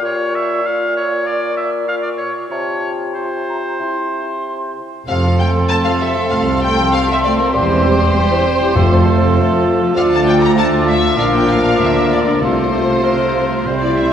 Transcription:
0.01 2.34 A#2 medium
0.01 0.59 F4 soft
0.01 0.37 C#5 medium
0.01 0.60 C#6 soft
0.35 0.68 E5 medium
0.62 1.84 F4 medium
0.62 0.96 F5 medium
0.62 1.85 C#6 soft
0.96 1.28 C#5 medium
1.27 1.56 D5 medium
1.57 1.71 E5 medium
1.87 2.49 F4 soft
1.87 1.95 F5 medium
1.87 2.53 C#6 soft
2.02 2.10 D5 soft
2.18 2.33 C#5 soft
2.49 3.78 C3 soft
2.49 3.14 F4 soft
2.49 2.92 C#5 medium
2.49 3.15 A5 soft
3.14 3.82 F4 soft
3.14 4.72 C5 soft
3.14 3.23 A5 soft
3.49 3.56 A#5 soft
3.80 4.74 C3 soft
3.80 4.76 E4 soft
3.80 4.75 C6 soft
5.07 5.60 F1 medium
5.07 5.60 F2 medium
5.07 5.23 C3 medium
5.07 7.56 F3 soft
5.07 8.71 C4 medium
5.07 7.50 A4 medium
5.07 7.51 A4 medium
5.07 5.15 F5 medium
5.07 5.37 F5 medium
5.07 9.65 C6 medium
5.24 5.39 F3 medium
5.39 5.55 A3 soft
5.39 5.47 G5 medium
5.39 5.48 G5 medium
5.56 5.71 C4 medium
5.69 5.86 A3 medium
5.69 5.75 A5 medium
5.69 5.76 A5 medium
5.84 6.01 F3 soft
5.84 6.00 F5 medium
5.84 5.91 F5 medium
6.00 6.16 C3 soft
6.00 6.31 E5 medium
6.00 6.09 E5 medium
6.16 6.31 F3 soft
6.30 6.83 C2 medium
6.30 6.46 A3 soft
6.30 6.38 F5 medium
6.30 6.62 F5 medium
6.47 6.62 C4 soft
6.61 6.78 A3 medium
6.61 6.92 G5 medium
6.61 6.93 G5 medium
6.78 6.93 F3 medium
6.93 7.09 C3 medium
6.93 6.99 F5 medium
6.93 7.08 F5 medium
7.07 7.24 F3 medium
7.07 7.23 E5 medium
7.12 7.17 E5 medium
7.23 7.39 A3 medium
7.23 7.38 D5 medium
7.23 7.30 D5 medium
7.38 7.55 C4 medium
7.38 7.44 A#4 medium
7.38 7.54 A#4 medium
7.53 8.05 E1 medium
7.53 8.06 E2 medium
7.53 7.68 C3 medium
7.53 8.77 G3 medium
7.53 8.77 G4 medium
7.53 8.73 G4 medium
7.53 8.74 G4 medium
7.53 9.61 C5 medium
7.53 9.62 C5 medium
7.70 7.85 E3 medium
7.85 8.00 G3 medium
7.99 8.14 C4 medium
8.15 8.30 G3 medium
8.30 8.45 E3 medium
8.44 8.60 C3 medium
8.60 8.75 E3 medium
8.75 9.26 F1 medium
8.75 9.62 F2 medium
8.75 9.26 F2 medium
8.75 8.90 C3 medium
8.75 9.95 F3 medium
8.75 9.94 A3 medium
8.75 9.95 F4 medium
8.75 9.94 F4 medium
8.75 9.96 A4 medium
8.92 9.07 F3 medium
9.07 9.22 A3 medium
9.23 9.37 C4 medium
9.38 9.52 A3 medium
9.53 9.67 F3 medium
9.67 9.81 C3 medium
9.82 9.96 F3 medium
9.96 11.13 D2 medium
9.96 11.14 D2 medium
9.96 10.52 F3 medium
9.96 10.53 A3 medium
9.96 10.53 D4 medium
9.96 10.53 F4 medium
9.96 10.53 A4 medium
9.96 10.02 F5 medium
9.96 10.52 D6 medium
10.10 10.25 A5 medium
10.14 10.20 A5 medium
10.25 10.32 G5 medium
10.25 10.34 G5 medium
10.40 10.46 A#5 medium
10.45 10.50 A#5 medium
10.55 11.15 F3 medium
10.55 11.16 A3 medium
10.55 11.17 D4 medium
10.55 11.16 F4 medium
10.55 11.17 F4 medium
10.55 11.16 A4 medium
10.55 10.65 A5 medium
10.55 10.66 A5 medium
10.55 11.16 D6 soft
10.88 10.96 E5 medium
10.88 11.18 E5 medium
11.15 11.79 A#1 medium
11.15 11.80 A#2 medium
11.15 12.25 F3 medium
11.15 12.41 A#3 medium
11.15 12.41 D4 medium
11.15 12.40 D4 medium
11.15 12.40 F4 medium
11.15 12.25 F4 medium
11.15 12.38 A#4 medium
11.15 11.24 F5 medium
11.15 12.39 D6 medium
11.20 11.34 F5 medium
11.34 11.48 G5 medium
11.34 11.49 G5 medium
11.48 11.79 F5 medium
11.48 11.80 F5 medium
11.79 12.42 D2 medium
11.79 12.42 D3 medium
11.79 12.11 E5 medium
12.11 12.19 D5 medium
12.11 12.43 D5 medium
12.41 13.64 C2 soft
12.41 13.32 C3 medium
12.41 13.64 C3 soft
12.41 13.69 F3 soft
12.41 13.64 A3 medium
12.41 13.49 A3 soft
12.41 13.49 F4 soft
12.41 13.64 F4 medium
12.41 13.67 F4 medium
12.41 13.05 A4 soft
12.41 13.82 C5 medium
12.41 13.80 C5 medium
12.41 13.65 C6 soft
13.04 13.68 A#4 soft
13.66 14.12 C2 soft
13.66 14.12 C3 medium
13.66 14.12 C3 soft
13.66 14.12 G3 soft
13.66 14.12 C4 soft
13.66 14.12 E4 soft
13.66 14.12 C5 soft
13.66 14.12 C6 soft
13.82 13.98 D5 soft
13.82 13.90 D5 soft
13.97 14.12 E5 medium
13.97 14.12 E5 soft

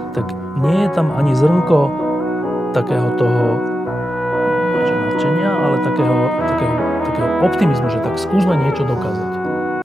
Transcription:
0.00 0.11 F#1 soft
0.00 0.12 F#2 medium
0.00 0.19 F#3 soft
0.00 0.16 B3 soft
0.00 0.19 D#4 soft
0.00 0.13 F#4 medium
0.17 1.07 F#2 soft
0.62 1.11 C#4 medium
0.62 1.06 C#4 soft
0.62 1.06 F#4 soft
1.10 1.54 B1 soft
1.10 2.22 D#4 medium
1.56 1.96 F#3 soft
1.56 1.96 B3 soft
1.56 1.96 D#4 soft
1.99 2.39 F#3 soft
1.99 2.40 B3 soft
1.99 2.40 D#4 soft
2.21 2.44 F#4 medium
2.43 2.84 F#3 soft
2.43 2.85 B3 soft
2.43 2.85 D#4 soft
2.43 2.90 G#4 medium
2.88 3.33 F#3 soft
2.88 3.33 B3 soft
2.88 3.34 D#4 soft
2.88 3.86 F#4 medium
3.39 3.83 F#3 soft
3.39 3.83 B3 soft
3.39 3.83 D#4 soft
3.86 4.31 B1 soft
3.86 5.94 B4 medium
4.32 4.71 F#3 soft
4.32 4.71 B3 soft
4.32 4.71 D#4 soft
4.74 5.11 F#3 soft
4.74 5.12 B3 soft
4.74 5.12 D#4 soft
5.15 5.52 F#3 soft
5.15 5.53 B3 soft
5.15 5.53 D#4 soft
5.57 5.95 F#3 soft
5.57 5.95 B3 soft
5.57 5.95 D#4 soft
5.98 6.35 F#3 soft
5.98 6.35 B3 soft
5.98 6.42 D#4 medium
5.98 6.35 D#4 soft
6.38 6.78 E2 medium
6.38 6.61 E4 medium
6.59 6.80 D#4 medium
6.78 7.16 G#3 soft
6.78 7.17 B3 soft
6.78 7.01 C#4 medium
6.78 7.17 E4 soft
7.00 7.21 D#4 medium
7.20 7.58 G#3 soft
7.20 7.59 B3 soft
7.20 7.44 E4 medium
7.20 7.59 E4 soft
7.42 7.62 F#4 medium
7.61 8.01 G#3 soft
7.61 8.01 B3 soft
7.61 8.02 E4 soft
7.61 7.85 G#4 medium
7.83 8.06 E4 medium
8.04 8.48 E2 soft
8.04 8.29 G4 medium
8.27 8.51 G#4 medium
8.49 8.93 G3 soft
8.49 8.92 B3 soft
8.49 8.93 C#4 soft
8.49 8.74 A#4 medium
8.73 8.95 G#4 medium
8.96 9.43 F#2 soft
8.96 9.82 F#4 medium
9.44 9.82 D#3 soft
9.44 9.82 B3 soft
9.44 9.82 D#4 soft

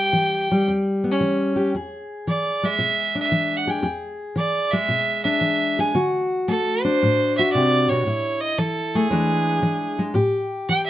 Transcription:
0.00 0.11 A2 medium
0.00 0.50 G3 medium
0.00 1.55 G4 medium
0.00 0.70 G5 loud
0.13 0.63 E3 medium
0.51 1.73 G3 medium
0.68 1.17 E2 medium
1.04 1.11 B3 medium
1.11 1.73 C#4 medium
1.21 1.70 E3 medium
1.56 1.71 G4 medium
1.75 2.23 E2 medium
1.75 3.66 G#4 medium
2.27 2.76 E3 medium
2.27 2.67 D5 medium
2.63 3.83 G#3 medium
2.63 3.16 E5 medium
2.79 3.28 B2 medium
3.15 3.86 D4 medium
3.21 3.58 E5 loud
3.32 3.81 E3 medium
3.57 3.72 F#5 medium
3.67 3.81 G#4 medium
3.67 3.85 G5 medium
3.82 4.33 E2 medium
3.82 5.77 G#4 medium
4.36 4.86 E3 medium
4.36 4.72 D5 medium
4.71 5.93 G#3 medium
4.71 5.23 E5 loud
4.89 5.38 B2 medium
5.24 5.93 D4 medium
5.24 5.81 E5 loud
5.41 5.91 E3 medium
5.79 5.93 G#4 medium
5.79 5.96 G#5 medium
5.95 6.44 D3 medium
5.95 7.36 F#4 medium
6.48 6.97 A3 medium
6.48 6.84 A4 medium
6.83 8.04 D4 medium
6.83 7.36 C5 loud
7.03 7.51 A2 medium
7.37 8.05 F#4 medium
7.37 7.52 E5 loud
7.52 7.90 C3 medium
7.52 7.91 D5 loud
7.89 8.06 B2 medium
7.89 8.43 C#5 medium
8.06 8.55 A2 medium
8.06 10.14 E4 medium
8.41 8.61 D#5 medium
8.58 9.08 E3 medium
8.58 8.97 A4 medium
8.95 9.10 A3 medium
8.95 10.01 G#4 medium
9.10 9.60 E2 medium
9.10 9.61 E3 medium
9.10 9.98 G#3 medium
9.10 10.15 D4 medium
9.63 10.13 E3 medium
9.99 10.14 G#3 medium
10.14 10.65 A2 medium
10.14 10.90 G4 medium
10.69 10.90 E3 medium
10.69 10.85 G5 loud
10.86 10.90 E5 medium

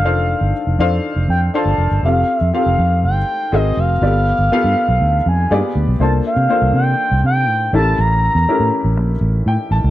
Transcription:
0.00 0.34 F1 loud
0.00 0.04 D4 medium
0.00 0.05 F4 medium
0.00 0.05 A4 medium
0.00 0.06 C5 medium
0.00 0.06 F5 medium
0.00 1.26 F5 loud
0.04 0.52 D4 medium
0.04 0.53 F4 medium
0.04 0.53 A4 medium
0.04 0.53 C5 medium
0.04 0.53 F5 medium
0.41 0.51 G1 medium
0.67 0.77 F1 medium
0.79 0.99 F2 medium
0.79 1.27 D4 medium
0.79 1.27 F4 medium
0.79 1.28 A4 medium
0.79 1.28 C5 medium
0.79 1.28 F5 loud
1.16 1.26 F1 medium
1.28 1.48 F2 medium
1.28 1.41 G5 loud
1.54 1.86 D4 medium
1.54 1.86 F4 medium
1.54 1.86 A4 medium
1.54 1.86 C5 medium
1.54 1.86 F5 medium
1.54 2.01 A5 loud
1.65 1.76 G1 medium
1.78 1.88 F1 medium
1.91 2.01 G1 medium
2.03 2.23 F1 loud
2.03 2.36 C4 medium
2.03 2.36 F4 medium
2.03 2.36 G4 medium
2.03 2.36 A4 medium
2.03 2.39 F5 medium
2.03 2.36 F5 medium
2.39 2.51 F2 medium
2.39 2.50 E5 medium
2.54 3.17 C4 medium
2.54 3.17 F4 medium
2.54 3.18 G4 medium
2.54 3.18 A4 medium
2.54 3.18 F5 medium
2.54 3.00 F5 loud
2.66 2.76 F1 medium
2.78 3.05 F2 loud
3.03 3.23 G1 medium
3.03 3.56 G5 medium
3.52 3.72 G#1 medium
3.52 3.92 C4 medium
3.52 3.92 F#4 medium
3.52 3.92 G#4 medium
3.52 3.92 A#4 medium
3.52 3.93 D#5 medium
3.52 3.81 D#5 medium
3.77 3.97 F1 medium
3.77 5.27 F5 loud
4.02 4.31 G1 loud
4.02 4.34 B3 medium
4.02 4.34 F4 medium
4.02 4.34 G4 medium
4.02 4.34 A4 medium
4.02 4.34 D5 medium
4.39 4.49 G1 medium
4.51 5.16 B3 medium
4.51 5.16 F4 medium
4.51 5.16 G4 medium
4.51 5.16 A4 medium
4.51 5.16 F5 medium
4.51 muted fingered electric bass stroke soft
4.64 4.74 G2 medium
4.89 4.98 B1 medium
5.01 5.20 D2 medium
5.26 5.46 F2 medium
5.26 5.73 G#5 loud
5.50 5.61 G2 medium
5.50 5.57 A#3 medium
5.50 5.90 F4 medium
5.50 5.90 G4 medium
5.50 5.91 G#4 medium
5.50 5.91 D5 medium
5.57 5.93 B3 medium
5.75 5.85 D2 medium
5.88 5.97 B1 loud
6.00 6.19 C2 loud
6.00 6.32 A#3 medium
6.00 6.32 D4 medium
6.00 6.32 F4 medium
6.00 6.33 A4 medium
6.00 6.33 C5 medium
6.00 6.13 A5 medium
6.26 6.72 F5 medium
6.36 6.47 C3 loud
6.49 7.13 A#3 medium
6.49 7.14 D4 medium
6.49 7.14 F4 medium
6.49 7.14 A4 medium
6.49 7.14 C5 medium
6.62 6.72 C2 medium
6.74 6.94 C3 loud
6.74 7.21 G5 medium
7.11 7.21 C2 medium
7.24 7.48 C3 medium
7.24 7.71 G5 loud
7.48 7.68 A2 medium
7.73 7.93 A1 medium
7.73 8.33 A3 medium
7.73 8.33 C#4 medium
7.73 8.33 E4 medium
7.73 8.33 G4 medium
7.73 8.33 A#4 medium
7.73 8.01 A5 loud
7.98 8.28 A1 loud
7.98 9.48 A#5 loud
8.35 8.45 E2 loud
8.48 9.12 A3 medium
8.48 9.12 C#4 medium
8.48 9.12 E4 medium
8.48 9.12 G4 medium
8.48 9.13 A#4 medium
8.48 muted fingered electric bass stroke soft
8.60 8.70 A2 medium
8.85 8.97 A1 medium
8.97 9.17 A#1 loud
9.21 9.41 A1 medium
9.46 9.56 A2 medium
9.46 9.70 G5 medium
9.71 9.81 A1 medium
9.71 9.90 A5 medium
9.84 9.90 C#2 loud

